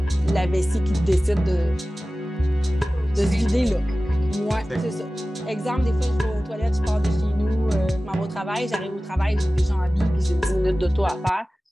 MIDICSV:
0, 0, Header, 1, 4, 480
1, 0, Start_track
1, 0, Tempo, 845070
1, 641, Time_signature, 4, 2, 24, 8
1, 6414, End_track
2, 0, Start_track
2, 0, Title_t, "Analog synth pad"
2, 0, Program_c, 0, 89
2, 0, Note_on_c, 0, 51, 75
2, 0, Note_on_c, 0, 56, 68
2, 0, Note_on_c, 0, 61, 85
2, 0, Note_on_c, 0, 66, 75
2, 0, Note_on_c, 0, 71, 68
2, 4479, Note_off_c, 0, 51, 0
2, 4480, Note_off_c, 0, 61, 0
2, 4482, Note_off_c, 0, 71, 0
2, 4483, Note_off_c, 0, 56, 0
2, 4486, Note_on_c, 0, 51, 91
2, 4573, Note_on_c, 0, 56, 74
2, 4987, Note_on_c, 0, 61, 86
2, 5247, Note_on_c, 0, 71, 83
2, 6414, Note_off_c, 0, 51, 0
2, 6414, Note_off_c, 0, 56, 0
2, 6414, Note_off_c, 0, 61, 0
2, 6414, Note_off_c, 0, 66, 0
2, 6414, Note_off_c, 0, 71, 0
2, 6414, End_track
3, 0, Start_track
3, 0, Title_t, "Sub bass"
3, 0, Program_c, 1, 38
3, 57, Note_on_c, 1, 37, 89
3, 992, Note_off_c, 1, 37, 0
3, 1357, Note_on_c, 1, 37, 92
3, 2059, Note_off_c, 1, 37, 0
3, 2080, Note_on_c, 1, 32, 89
3, 2296, Note_off_c, 1, 32, 0
3, 2318, Note_on_c, 1, 37, 84
3, 2442, Note_off_c, 1, 37, 0
3, 3279, Note_on_c, 1, 37, 94
3, 3520, Note_on_c, 1, 35, 86
3, 3529, Note_off_c, 1, 37, 0
3, 3643, Note_off_c, 1, 35, 0
3, 3757, Note_on_c, 1, 37, 89
3, 3882, Note_off_c, 1, 37, 0
3, 3899, Note_on_c, 1, 37, 90
3, 4461, Note_off_c, 1, 37, 0
3, 5201, Note_on_c, 1, 37, 95
3, 5902, Note_off_c, 1, 37, 0
3, 5924, Note_on_c, 1, 32, 90
3, 6138, Note_off_c, 1, 32, 0
3, 6160, Note_on_c, 1, 37, 81
3, 6283, Note_off_c, 1, 37, 0
3, 6414, End_track
4, 0, Start_track
4, 0, Title_t, "Drums"
4, 59, Note_on_c, 9, 82, 48
4, 115, Note_off_c, 9, 82, 0
4, 159, Note_on_c, 9, 64, 72
4, 159, Note_on_c, 9, 82, 38
4, 216, Note_off_c, 9, 64, 0
4, 216, Note_off_c, 9, 82, 0
4, 538, Note_on_c, 9, 64, 59
4, 538, Note_on_c, 9, 82, 48
4, 595, Note_off_c, 9, 64, 0
4, 595, Note_off_c, 9, 82, 0
4, 637, Note_on_c, 9, 82, 38
4, 639, Note_on_c, 9, 36, 99
4, 694, Note_off_c, 9, 82, 0
4, 696, Note_off_c, 9, 36, 0
4, 777, Note_on_c, 9, 64, 78
4, 833, Note_off_c, 9, 64, 0
4, 1018, Note_on_c, 9, 82, 51
4, 1075, Note_off_c, 9, 82, 0
4, 1120, Note_on_c, 9, 82, 40
4, 1176, Note_off_c, 9, 82, 0
4, 1499, Note_on_c, 9, 82, 48
4, 1556, Note_off_c, 9, 82, 0
4, 1599, Note_on_c, 9, 36, 95
4, 1601, Note_on_c, 9, 37, 82
4, 1601, Note_on_c, 9, 82, 39
4, 1656, Note_off_c, 9, 36, 0
4, 1658, Note_off_c, 9, 37, 0
4, 1658, Note_off_c, 9, 82, 0
4, 1840, Note_on_c, 9, 64, 79
4, 1897, Note_off_c, 9, 64, 0
4, 1979, Note_on_c, 9, 82, 50
4, 2036, Note_off_c, 9, 82, 0
4, 2081, Note_on_c, 9, 82, 38
4, 2137, Note_off_c, 9, 82, 0
4, 2460, Note_on_c, 9, 82, 52
4, 2516, Note_off_c, 9, 82, 0
4, 2559, Note_on_c, 9, 36, 95
4, 2561, Note_on_c, 9, 82, 42
4, 2616, Note_off_c, 9, 36, 0
4, 2617, Note_off_c, 9, 82, 0
4, 2700, Note_on_c, 9, 64, 78
4, 2757, Note_off_c, 9, 64, 0
4, 2940, Note_on_c, 9, 82, 51
4, 2997, Note_off_c, 9, 82, 0
4, 3041, Note_on_c, 9, 82, 41
4, 3098, Note_off_c, 9, 82, 0
4, 3421, Note_on_c, 9, 82, 50
4, 3478, Note_off_c, 9, 82, 0
4, 3520, Note_on_c, 9, 36, 94
4, 3522, Note_on_c, 9, 37, 81
4, 3522, Note_on_c, 9, 82, 40
4, 3577, Note_off_c, 9, 36, 0
4, 3579, Note_off_c, 9, 37, 0
4, 3579, Note_off_c, 9, 82, 0
4, 3901, Note_on_c, 9, 82, 52
4, 3957, Note_off_c, 9, 82, 0
4, 4002, Note_on_c, 9, 64, 78
4, 4002, Note_on_c, 9, 82, 41
4, 4058, Note_off_c, 9, 64, 0
4, 4058, Note_off_c, 9, 82, 0
4, 4382, Note_on_c, 9, 64, 64
4, 4382, Note_on_c, 9, 82, 54
4, 4439, Note_off_c, 9, 64, 0
4, 4439, Note_off_c, 9, 82, 0
4, 4481, Note_on_c, 9, 36, 109
4, 4482, Note_on_c, 9, 82, 44
4, 4538, Note_off_c, 9, 36, 0
4, 4539, Note_off_c, 9, 82, 0
4, 4622, Note_on_c, 9, 64, 80
4, 4679, Note_off_c, 9, 64, 0
4, 4862, Note_on_c, 9, 82, 54
4, 4919, Note_off_c, 9, 82, 0
4, 4963, Note_on_c, 9, 37, 77
4, 4963, Note_on_c, 9, 82, 43
4, 5020, Note_off_c, 9, 37, 0
4, 5020, Note_off_c, 9, 82, 0
4, 5342, Note_on_c, 9, 82, 55
4, 5399, Note_off_c, 9, 82, 0
4, 5440, Note_on_c, 9, 36, 105
4, 5443, Note_on_c, 9, 82, 42
4, 5497, Note_off_c, 9, 36, 0
4, 5499, Note_off_c, 9, 82, 0
4, 5682, Note_on_c, 9, 64, 80
4, 5739, Note_off_c, 9, 64, 0
4, 5822, Note_on_c, 9, 82, 57
4, 5879, Note_off_c, 9, 82, 0
4, 5923, Note_on_c, 9, 37, 76
4, 5923, Note_on_c, 9, 82, 44
4, 5980, Note_off_c, 9, 37, 0
4, 5980, Note_off_c, 9, 82, 0
4, 6301, Note_on_c, 9, 82, 55
4, 6358, Note_off_c, 9, 82, 0
4, 6414, End_track
0, 0, End_of_file